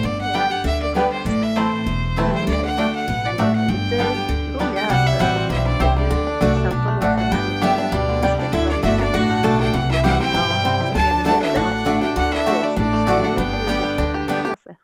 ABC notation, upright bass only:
X:1
M:4/4
L:1/8
Q:"Swing" 1/4=198
K:G
V:1 name="Upright bass" clef=bass
G,,,4 D,,4 | A,,,4 E,,,4 | D,,4 A,,,4 | G,,,4 D,,4 |
C,,2 A,,,2 B,,,2 C,,2 | D,,2 C,,2 B,,,2 A,,,2 | G,,,4 D,,4 | D,,2 G,,,2 A,,,2 B,,,2 |
C,,4 G,,4 | D,,4 A,,,4 | D,,4 A,,,4 | G,,,4 D,,4 |]